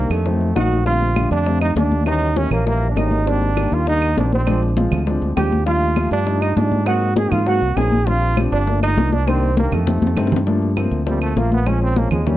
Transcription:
Already playing: grand piano D#3 G3 A#3 D4, trombone A#3, steel pan A#4
0.10 fingered electric bass F2, trombone A3, steel pan A4, high bongo, claves
0.26 grand piano D#3 F#3 A3 C4, high bongo, high conga
0.41 high bongo, high conga
0.55 fingered electric bass A#1, grand piano D#3 F#3 A3 D#4, trombone F#4, steel pan F#5, high bongo, low bongo, high conga, claves
0.71 high bongo, high conga
0.86 grand piano D3 G3 A3 C4, trombone F4, steel pan F5, high bongo, high conga
1.01 high bongo, high conga
1.15 grand piano D3 G3 A3 D4, high bongo, high conga, claves
1.31 fingered electric bass F2, trombone D4, steel pan D5, high conga
1.46 grand piano D3 G3 A3 C4, high bongo, high conga
1.61 trombone D#4, steel pan D#5, high bongo, high conga, claves
1.76 fingered electric bass D#2, grand piano D3 G3 A3 D4, trombone D4, steel pan D5, high bongo, low bongo, high conga
1.92 high bongo, high conga
2.06 grand piano E3 G3 A#3 C#4, trombone D#4, steel pan D#5, high bongo, high conga, claves
2.21 high bongo, high conga
2.36 grand piano E3 G3 A#3 C#4, trombone C#4, steel pan C#5, high bongo, high conga
2.51 fingered electric bass A#1, trombone A#3, steel pan A#4, high conga, low conga, claves
2.66 grand piano E3 G3 A#3 E4, trombone A#3, steel pan A#4, high bongo, high conga
2.81 high bongo, high conga
2.89 trombone D4, steel pan D5
2.96 fingered electric bass G#1, grand piano E3 G3 A#3 C#4, trombone D#4, steel pan D#5, high bongo, low bongo, high conga, claves
3.11 high bongo, high conga
3.26 grand piano D#3 G3 A#3 C4, trombone D4, steel pan D5, high bongo, high conga
3.41 high bongo, high conga
3.57 grand piano D#3 G3 A#3 D4, high bongo, high conga, claves
3.72 fingered electric bass D#2, trombone F4, steel pan F5, high conga
3.87 grand piano D#3 G3 A#3 D4, trombone D#4, steel pan D#5, high bongo, high conga
4.02 high bongo, high conga, claves
4.17 fingered electric bass A#1, grand piano D#3 G3 A#3 C4, trombone D4, steel pan D5, high bongo, low bongo, high conga
4.32 trombone C4, steel pan C5, high bongo, high conga
4.47 grand piano F3 G#3 C4 D4, high bongo, high conga, claves
4.62 high bongo, high conga
4.77 grand piano F3 G#3 C4 F4, high bongo, high conga
4.91 fingered electric bass D2, high conga, low conga, claves
5.07 grand piano F3 G#3 C4 D4, high bongo, high conga
5.22 fingered electric bass D2, high bongo, high conga
5.37 fingered electric bass D#2, grand piano F3 G#3 C4 D4, trombone G4, steel pan G5, high bongo, low bongo, high conga, claves
5.51 high bongo, high conga
5.66 grand piano F3 G3 A3 D4, trombone F4, steel pan F5, high bongo, high conga
5.82 high bongo, high conga
5.96 grand piano F3 G3 A3 F4, high bongo, high conga, claves
6.11 fingered electric bass G2, trombone D4, steel pan D5, high conga
6.26 grand piano F3 G3 A3 D#4, high bongo, high conga
6.41 trombone D#4, steel pan D#5, high bongo, high conga, claves
6.56 fingered electric bass G#2, grand piano F3 G3 A3 D4, trombone D4, steel pan D5, high bongo, low bongo, high conga
6.72 high bongo, high conga
6.86 grand piano F#3 A#3 C4 D#4, trombone F#4, steel pan F#5, high bongo, high conga, claves
7.01 high bongo, high conga
7.16 grand piano F#3 A#3 C4 D#4, trombone G#4, steel pan G#5, high bongo, high conga
7.32 fingered electric bass G#2, trombone F4, steel pan F5, high conga, low conga, claves
7.46 grand piano F#3 A#3 C4 F#4, trombone F#4, steel pan F#5, high bongo, high conga
7.61 fingered electric bass C2, high bongo, high conga
7.76 fingered electric bass A#1, grand piano F#3 A#3 C4 D#4, trombone G#4, steel pan G#5, high bongo, low bongo, high conga, claves
7.92 high bongo, high conga
8.07 grand piano F3 G3 C4 D4, trombone F4, steel pan F5, high bongo, high conga
8.22 high bongo, high conga
8.37 grand piano F3 G3 C4 D4, high bongo, high conga, claves
8.52 fingered electric bass G1, trombone D4, steel pan D5, high conga
8.67 grand piano F3 A3 A#3 D4, high bongo, high conga
8.82 trombone D#4, steel pan D#5, high bongo, high conga, claves
8.96 fingered electric bass C2, grand piano F3 A3 A#3 D4, high bongo, low bongo, high conga
9.12 trombone D4, steel pan D5, high bongo, high conga
9.27 grand piano D#3 G3 A#3 D4, trombone C4, steel pan C5, high bongo, high conga, claves
9.43 high bongo, high conga
9.56 grand piano D#3 G3 A#3 D4, trombone A#3, steel pan A#4, high bongo, high conga
9.72 fingered electric bass F2, trombone A3, steel pan A4, high conga, low conga, claves
9.87 grand piano D#3 G3 A3 C4, low bongo, high conga
10.02 fingered electric bass F2, high conga
10.07 low bongo
10.16 fingered electric bass G2, grand piano D#3 G3 A3 C4, low bongo, claves
10.27 low bongo
10.32 low conga
10.36 low bongo
10.47 grand piano F3 A3 A#3 D4, high bongo, high conga
10.62 high bongo, high conga
10.76 grand piano F3 A3 A#3 C4, high bongo, high conga, claves
10.91 fingered electric bass D2, high conga
11.06 grand piano F3 A3 A#3 C4, trombone G3, high bongo, high conga
11.22 trombone A3, high bongo, high conga, claves
11.36 fingered electric bass A#1, grand piano F3 A3 A#3 F4, trombone A#3, high bongo, low bongo, high conga
11.52 trombone B3, high bongo, high conga
11.66 grand piano F3 G#3 C4 C#4, trombone C#4, high bongo, high conga, claves
11.82 trombone C4, high bongo, high conga
11.96 grand piano F3 G#3 C4 C#4, trombone A#3, high bongo, high conga
12.11 fingered electric bass D#2, trombone G#3, high conga, low conga, claves
12.26 grand piano E3 G3 A#3 C#4, trombone G3, high bongo, high conga, low conga

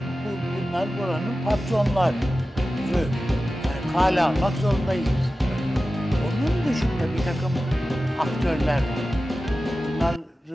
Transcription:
Already playing: transistor combo organ F4
0.04 distorted electric guitar F2 C3, transistor combo organ C4 F4
0.09 distorted electric guitar F3, transistor combo organ A4
0.40 distorted electric guitar F2 C3 F3, transistor combo organ C4 F4 C5
0.61 distorted electric guitar C3 F3
0.78 transistor combo organ C4 F4 A4
0.93 distorted electric guitar F3, transistor combo organ C4 F4 A4
0.99 distorted electric guitar C3
1.13 distorted electric guitar F2 C3, transistor combo organ C4 F4 A4
1.17 distorted electric guitar F3
1.49 distorted electric guitar F2 C3 F3, transistor combo organ C4 F4 A4, kick, snare, crash
1.68 distorted electric guitar F2 C3, transistor combo organ C4 F4 G4, ride
1.84 distorted electric guitar F2, transistor combo organ C4 F4 A4, kick, snare, ride
1.89 distorted electric guitar C3
2.04 distorted electric guitar A#2 F3 A#3, ride
2.21 distorted electric guitar F2 C3, transistor combo organ C4 F4 A4, kick, snare, ride
2.39 ride
2.55 distorted electric guitar B2 F#3 B3, transistor combo organ C4 F4 A4, kick, snare, ride
2.77 distorted electric guitar C3 G3 C4, ride
2.90 transistor combo organ C4 F4 G4, kick
2.95 distorted electric guitar F2 C3, snare, ride
3.11 distorted electric guitar A#2 F3 A#3, transistor combo organ A#3 F4 A#4, ride
3.29 kick, snare, ride
3.45 distorted electric guitar F3 C4, transistor combo organ C4 F4 A4, ride
3.50 distorted electric guitar F4
3.63 kick, snare, ride
3.82 distorted electric guitar D#3 A#3 D#4, transistor combo organ A#3 D#4 A#4, ride
4.00 kick, snare, ride
4.17 ride
4.32 distorted electric guitar F2, transistor combo organ C4 F4 A4, kick, snare, crash
4.37 distorted electric guitar C3 F3
4.51 distorted electric guitar F2 C3, transistor combo organ C4 F4 G4, ride
4.69 distorted electric guitar C3, transistor combo organ C4 F4 A4, kick, snare, ride
4.73 distorted electric guitar F2
4.90 distorted electric guitar A#2 F3 A#3, ride
5.04 distorted electric guitar F2, transistor combo organ C4 F4 A4, kick, snare, ride
5.08 distorted electric guitar C3
5.23 ride
5.40 distorted electric guitar B2 F#3 B3, transistor combo organ C4 F4 C5, kick, snare, ride
5.58 distorted electric guitar C3 G3 C4, ride
5.74 distorted electric guitar G#2 D#3 G#3, transistor combo organ D#4 G#4 D#5, kick, snare, ride
5.94 transistor combo organ D#4 G#4 D#5, ride
6.09 distorted electric guitar A#2 F3, transistor combo organ F4 A#4 F5, kick, snare, ride
6.13 distorted electric guitar A#3
6.30 ride
6.44 transistor combo organ F4 A#4 G5, kick
6.49 snare
6.62 distorted electric guitar D#3 A#3 D#4, transistor combo organ A4 C5 F5
6.81 distorted electric guitar B2 F#3 B3, transistor combo organ F#4 B4 F#5, kick, mid tom
7.00 floor tom
7.16 distorted electric guitar F2 C3 F3, transistor combo organ F4 A4 C5, kick, snare, crash
7.36 distorted electric guitar F2 C3, ride
7.50 distorted electric guitar F2 C3, transistor combo organ F4 A4 C5
7.55 snare, ride
7.67 distorted electric guitar A#2, transistor combo organ F#4
7.71 distorted electric guitar F3 A#3, transistor combo organ D#4 G4, kick, ride
7.88 distorted electric guitar F2 C3, transistor combo organ D#4 F4 G4 C5, snare, ride
7.92 transistor combo organ A4
8.07 transistor combo organ D#4 G4, ride
8.23 distorted electric guitar B2 F#3 B3, transistor combo organ A3 F4 A4 D5, snare, ride
8.39 distorted electric guitar C3 G3, transistor combo organ A3 F4, kick, ride
8.43 distorted electric guitar C4
8.58 distorted electric guitar F2 C3, transistor combo organ A3 F4 A4 C5, kick, snare, ride
8.76 distorted electric guitar A#2 F3 A#3, transistor combo organ A#3 F4 A#4, kick, ride
8.96 snare, ride
9.11 distorted electric guitar F3 C4 F4, transistor combo organ C4 F4 A4, kick, ride
9.29 snare, ride
9.44 distorted electric guitar D#3, transistor combo organ A#3 D#4 G4 G#4 A#4, kick, ride
9.49 distorted electric guitar A#3 D#4
9.65 snare, ride
9.84 ride
10.00 distorted electric guitar F2 C3 F3, transistor combo organ C4 F4 A4, kick, snare, crash

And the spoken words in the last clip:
bu, bunlar buranın patronları. Yani kale almak zorundayız biz bunları. Onun dışında bir takım aktörler var. Bunların